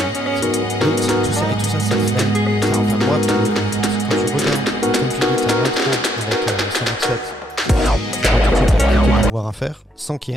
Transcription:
Already playing: G#3 B3 F#4 G#4 B4 D#5 F#5
0.15 C#4, closed hi-hat
0.26 C#4, cross-stick
0.42 B3 D#4 F#4 A#4, closed hi-hat
0.54 closed hi-hat
0.70 closed hi-hat
0.81 B3 D#4 F#4 A#4, snare
0.97 closed hi-hat
1.09 B3 D#4 F#4 A#4, snare, closed hi-hat
1.25 closed hi-hat
1.36 D#4
1.64 closed hi-hat
1.80 closed hi-hat
1.86 closed hi-hat
1.91 B3 D#4 F#4 A#4, cross-stick, snare, closed hi-hat
2.00 closed hi-hat
2.08 closed hi-hat
2.19 snare, closed hi-hat
2.35 G#4, closed hi-hat
2.46 G#4, cross-stick
2.62 B3 D#4 F#4 A#4, snare, closed hi-hat
2.74 closed hi-hat
2.90 closed hi-hat
3.01 B3 D#4 F#4 A#4, snare
3.23 closed hi-hat
3.28 B3 D#4 F#4 A#4, snare, closed hi-hat
3.45 closed hi-hat
3.56 snare
3.72 closed hi-hat
3.84 snare, closed hi-hat
4.00 closed hi-hat
4.11 B3 D#4 F#4 A#4, snare
4.27 closed hi-hat
4.39 snare, closed hi-hat
4.42 snare
4.44 snare
4.47 snare
4.53 snare, closed hi-hat
4.67 snare
4.83 B3 D#4 F#4 A#4, closed hi-hat
4.94 snare, closed hi-hat
5.10 closed hi-hat
5.22 B3 D#4 F#4 A#4, snare
5.38 closed hi-hat
5.49 B3 D#4 F#4 A#4, snare, closed hi-hat
5.65 snare, closed hi-hat
5.77 snare
5.80 snare
5.82 snare
5.85 snare
5.90 snare
5.93 snare, closed hi-hat
6.05 snare, closed hi-hat
6.21 closed hi-hat
6.32 B3 D#4 F#4 A#4, snare
6.48 snare, closed hi-hat
6.59 snare
6.75 snare, closed hi-hat
6.87 snare
7.03 B3 D#4 F#4 A#4, snare, closed hi-hat
7.30 high tom
7.42 mid tom
7.58 snare
7.69 G#1 G#3 B3 D#4 F#4 A#4 B4, kick, closed hi-hat, crash
7.78 D#5
7.86 closed hi-hat
8.01 G#4
8.06 F#5
8.13 cross-stick, closed hi-hat
8.24 G#1, clap, closed hi-hat
8.52 F#1 B3 D#4 F#4 A#4, cross-stick
8.68 kick, closed hi-hat
8.79 B1 C#4, closed hi-hat
8.95 C#4
9.06 C#4
9.23 G#1 B3 D#4 F#4 A#4, closed hi-hat

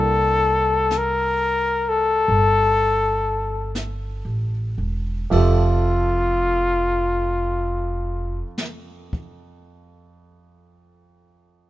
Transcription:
Already playing: C2 G3 A#3 D4 E4 G4 A4
0.91 brush sweep, snare, hi-hat pedal
0.98 A#4
1.89 A4
2.28 G1, brush sweep
3.75 brush sweep, snare, hi-hat pedal
4.25 A1
4.78 E1
5.30 F1 F2 F3 G4 A4 E5, kick, ride
5.36 F4
8.58 snare
9.13 kick

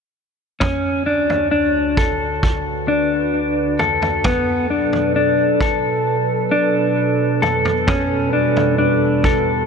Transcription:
0.60 D2 D3 C#4 F#4 C#5, kick, floor tom
1.06 D4
1.30 floor tom
1.51 D4
1.97 A4, kick
2.43 B4, kick
2.88 D4
3.79 A4, floor tom
4.02 floor tom
4.24 B2 F#3 B3 A4 B4, kick, floor tom
4.70 D4
4.93 floor tom
5.16 D4
5.61 A4, kick
6.51 D4
7.42 A4, floor tom
7.65 floor tom
7.87 E2 G3 C#4 F#4, kick, floor tom
8.33 D4
8.57 floor tom
8.78 D4
9.24 A4, kick

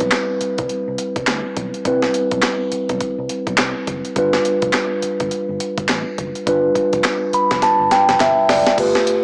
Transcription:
Already playing: G3 C4 E4 B4
0.00 B1, kick, closed hi-hat
0.11 snare, clap, closed hi-hat
0.41 muted fingered electric bass stroke, closed hi-hat
0.58 C2, kick, closed hi-hat
0.69 closed hi-hat
0.88 C2
0.98 closed hi-hat
1.16 C2, kick, closed hi-hat
1.27 D2, snare, clap, closed hi-hat
1.57 B1, kick, closed hi-hat
1.74 closed hi-hat
1.85 C2 G3 C4 E4 B4, kick, closed hi-hat
2.02 snare
2.14 closed hi-hat
2.31 B1, kick, closed hi-hat
2.42 snare, clap, closed hi-hat
2.72 muted fingered electric bass stroke, closed hi-hat
2.89 B1, kick, closed hi-hat
3.00 kick, closed hi-hat
3.18 C2
3.29 closed hi-hat
3.47 B1, kick, closed hi-hat
3.57 C2, snare, clap, closed hi-hat
3.87 F#1, kick, closed hi-hat
4.05 closed hi-hat
4.16 G1 G3 D4 F4 B4, kick, closed hi-hat
4.33 snare
4.45 closed hi-hat
4.62 F1, kick, closed hi-hat
4.73 snare, clap, closed hi-hat
5.02 muted fingered electric bass stroke, closed hi-hat
5.20 G1, kick, closed hi-hat
5.31 closed hi-hat
5.49 G1
5.60 closed hi-hat
5.78 G1, kick, closed hi-hat
5.88 A1, snare, clap, closed hi-hat
6.18 F#1, kick, closed hi-hat
6.35 closed hi-hat
6.46 G1 G3 D4 F4 B4, kick, closed hi-hat
6.75 kick, closed hi-hat
6.93 F1, kick, closed hi-hat
7.04 snare, clap, closed hi-hat
7.33 B5, muted fingered electric bass stroke, closed hi-hat
7.51 F1, kick, snare, closed hi-hat
7.62 A5, kick, snare, closed hi-hat
7.79 G1
7.91 G5, snare, closed hi-hat
8.08 F1, snare, closed hi-hat
8.20 G1 E5, snare, clap, closed hi-hat
8.49 F#1 D5, snare, open hi-hat
8.67 snare, closed hi-hat
8.77 G1 A3 F4 G4 B4, kick, closed hi-hat, crash
8.95 snare
9.07 closed hi-hat, tambourine

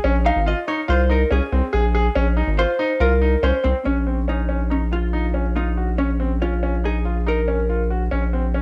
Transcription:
0.04 A#1 C#4
0.25 D#4 F5
0.36 G#1
0.46 F4 D#5
0.68 D#4 C#5
0.88 C2 F4 C5
1.10 D#4 A#4
1.31 C2 C#4 G#4
1.52 C2 C4
1.73 A#1 G#4
1.95 G#4
2.15 A#1 C#4
2.37 D#4
2.47 G#1
2.58 F4 C5
2.79 D#4
3.00 C2 F4 A#4
3.21 D#4
3.43 C2 C#4 C5
3.64 C2 C4
3.85 A#1 C#4
4.07 C4
4.28 C#4 D#4
4.49 C#4
4.70 C#4 D#4
4.92 F4
5.13 D#4
5.34 C#4
5.55 D#4 F4
5.77 F#4
5.98 C#4
6.20 C4
6.42 C#4 F4
6.63 C#4
6.84 D#4 G#4
7.05 F4
7.26 D#4 A#4
7.48 C#4
7.69 F4
7.90 F#4
8.11 A#1 C#4
8.33 C4
8.54 C#4

